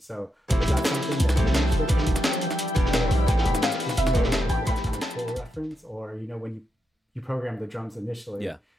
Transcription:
0.49 F1 F3 A3 C4 E4 G4 E5 G5 A5, kick, closed hi-hat, cabasa
0.60 snare
0.68 C2, closed hi-hat
0.77 snare, cabasa
0.85 snare, closed hi-hat, cabasa
0.94 snare, cabasa
1.02 closed hi-hat, open hi-hat
1.12 snare, cabasa
1.20 C2, closed hi-hat, cabasa
1.29 snare, cabasa
1.36 F3 A3 C4 E4 G4, kick, closed hi-hat
1.46 snare
1.54 snare, closed hi-hat, cabasa
1.72 F1, closed hi-hat, open hi-hat, cabasa
1.88 E3 G3 B3 D4 E4 G4 D5 G5 B5, kick, closed hi-hat, cabasa
1.98 snare
2.07 E1, kick, closed hi-hat
2.16 snare, cabasa
2.24 snare, closed hi-hat, cabasa
2.33 closed hi-hat, cabasa
2.41 closed hi-hat
2.51 snare, cabasa
2.59 closed hi-hat, cabasa
2.68 cabasa
2.75 E1 E3 G3 B3 D4 G4, kick, closed hi-hat
2.86 snare
2.93 snare, closed hi-hat, cabasa
3.11 B1, closed hi-hat, open hi-hat, cabasa
3.27 A1 E3 A3 B3 C4 G4 G5 A5, kick, closed hi-hat, cabasa
3.38 snare
3.45 E1, closed hi-hat
3.55 snare, cabasa
3.62 F5, snare, closed hi-hat, cabasa
3.72 snare, cabasa
3.80 closed hi-hat, open hi-hat
3.89 snare, cabasa
3.97 E1 E5, closed hi-hat, cabasa
4.07 snare, cabasa
4.13 E3 A3 B3 C4 G4, kick, closed hi-hat
4.24 snare
4.32 snare, closed hi-hat, cabasa
4.49 A1 G5, closed hi-hat, open hi-hat, cabasa
4.65 F3 A3 B3 E4 G4 E5 B5, kick, closed hi-hat, cabasa
4.76 snare, cabasa
4.84 G1, kick, closed hi-hat
4.93 snare, cabasa
5.01 A5, snare, closed hi-hat, cabasa
5.11 closed hi-hat, cabasa
5.19 closed hi-hat
5.28 snare, cabasa
5.36 F1, closed hi-hat, cabasa
5.46 cabasa
5.54 kick, closed hi-hat
5.63 snare
5.71 D1, snare, closed hi-hat, cabasa
5.80 snare
5.88 G1, closed hi-hat, open hi-hat, cabasa
5.98 closed hi-hat

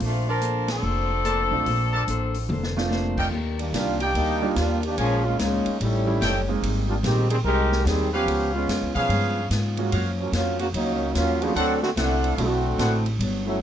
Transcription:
0.00 A#1 A3 A#3 C4 D4 F4 A4 C5, open hi-hat
0.29 F3 C4 D4 A#4
0.41 A#3 D4 A4 C5, closed hi-hat
0.68 F3 C4 D4 A4, snare, ride
0.82 F1 A#3 D4 A4 C5
1.23 A#3 D4 A4 A#4 C5 D5 A5, closed hi-hat
1.51 B1 A3 C4 D4 F4
1.66 A#1 A#3 D4 A4 C5, open hi-hat
1.93 A#4 C5 D5 A5
2.07 A1 A#3 D4 A4 C5, closed hi-hat
2.34 open hi-hat
2.49 F1 A#3 D4 A4 C5, high tom
2.63 snare
2.77 A3 C4 D4 F4, snare
2.90 A#3 D4 A4 C5, snare
3.17 A#4 D5 D#5 G5, kick, crash
3.31 D#2 D#3 A#3 D4 G4
3.59 D#3 G3 A#3 D4, ride
3.72 C2 D#3 G3 A#3 D4 D#4 F4 G4, snare, hi-hat pedal, ride
4.00 D#3 A#3 D4 D#4 G4 A#4 D5 G5, ride
4.14 D2 D#3 G3 A#3 D4 D#4 G4, ride
4.42 G3 A#3 D4 D#4 F4
4.56 D#2 D#3 G3 A#3 D4 F4 G4, snare, hi-hat pedal, ride
4.83 D#3 A#3 D4 G4, ride
4.98 A#1 A#2 F3 G#3 A#3 C#4 F4 G#4 A#4 C#5 F5 G#5, ride
5.25 G#3 A#3 C#4 F4
5.39 C#2 A#2 G#3 A#3 C#4 D#4 F4, snare, hi-hat pedal, ride
5.66 muted upright bass stroke, ride
5.80 A1 A2 G3 A3 C#4 D#4 E4, ride
6.07 G3 A3 C#4 D#4 E4
6.21 F#1 A2 G3 C#4 D#4 A4 C#5 D#5 G5, snare, hi-hat pedal, ride
6.48 G#3 A#3 C4 D#4 G#4
6.62 G#1 G#2 G3 C4 D#4, ride
6.89 G3 A#3 D4 F4
7.03 A#1 G#2 D#3 G3 G#3 C4 D#4 G4, snare, hi-hat pedal, ride
7.30 D#3 G3 C4 G#4, ride
7.44 C2 G#2 G3 G#3 C4 D#4 G4 A#4
7.72 snare
7.85 D#2 G#2 D#3 G3 C4 D#4 G#4, snare, hi-hat pedal, ride
8.13 F3 B3 C#4 G4 B4 C#5 F5
8.26 C#2 C#3 G#3 B3 F4, ride
8.55 G#3 B3 C#4 F4
8.67 F2 C#3 G#3 B3 F4, snare, hi-hat pedal, ride
8.82 C#2
8.95 B1 F3 B3 C#4 G#4 B4 C#5 F5, kick, ride
9.09 G2 C#3 G#3 B3 F4, ride
9.50 G#2 C#3 G#3 B3 F4, snare, hi-hat pedal, ride
9.77 G#3 A#3 C#4 F4 F#4, ride
9.92 F#2 F3 A#3 C#4 F#4 A#4 C#5 F5, ride
10.19 F3 F#3 A#3 C#4
10.32 F2 F#2 F3 F#3 A#3 C#4 F4, snare, hi-hat pedal, ride
10.59 C#3 F3 A#3 F#4, ride
10.73 C#2 F#2 F3 F#3 A#3 C#4 D#4, ride
11.15 D#2 F#2 F3 F#3 A#3 C#4 F4, snare, hi-hat pedal, ride
11.41 F3 A3 A#3 C4 C#4 D4 E4 F#4 G#4, ride
11.55 D2 D3 F#3 A3 C4 D4 F#4 A4 C5 D5 F#5, ride
11.83 D3 A3 C4 F#4, snare
11.96 C2 D3 A3 C4 D4 E4 F#4 A4 C5 D5 F#5, snare, hi-hat pedal, ride
12.24 ride
12.37 B1 D3 A3 C4 D4 E4 F#4, ride
12.78 A1 D3 A3 C4 D4 E4 F#4 A4 C5 D5 F#5, snare, hi-hat pedal, ride
13.06 ride
13.19 G1 G2 F#3 B3 D4, ride
13.46 F#3 A3 C#4 E4

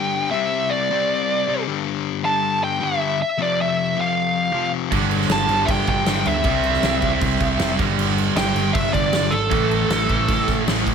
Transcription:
Already playing: G2 D3 G3 G5
0.31 C3 G3 C4 E5
0.70 D5
0.90 C3 G3 C4
1.47 C3 G3 C4
1.66 G2 D3 G3
2.23 G2 D3 G3 A5
2.64 G5
2.80 G2 D3 G3 E5
3.22 E5
3.38 F2 C3 F3
3.42 D5
3.61 E5
3.95 F2 C3 F3
4.01 F5
4.52 F2 C3 F3
4.91 G1 G2 D3 G3, kick, crash
5.11 crash
5.21 snare
5.29 G1 A5, snare, crash
5.48 G1 G2 D3 G3, crash
5.65 G1 E5, kick, crash
5.70 G5
5.87 G1 G5, kick, crash
6.06 G1 G2 D3 G3, snare, crash
6.26 D2 E5, crash
6.44 C2 C3 G3 C4, kick, crash
6.64 crash
6.74 snare
6.83 C2, snare, crash
7.01 C2 C3 G3 C4, kick, crash
7.21 C2, kick, crash
7.40 C2, kick, crash
7.58 F1 C3 G3 C4, snare, crash
7.78 G1 G2 D3 G3, kick, crash
7.98 G1, crash
8.18 crash
8.35 G1 G2 D3 G3 G5, snare, crash
8.55 G1, crash
8.73 G1 E5, kick, crash
8.93 G1 G2 D3 G3 D5, kick, crash
9.13 G1, snare, crash
9.31 G#1 A4, crash
9.51 A1 A2 E3 A3, kick, crash
9.71 crash
9.90 A1, snare, crash
10.09 A1 A2 E3 A3, kick, crash
10.28 A1, kick, crash
10.48 A1, kick, snare, crash
10.66 A1 A2 E3 A3, snare, crash
10.86 A1, kick, crash

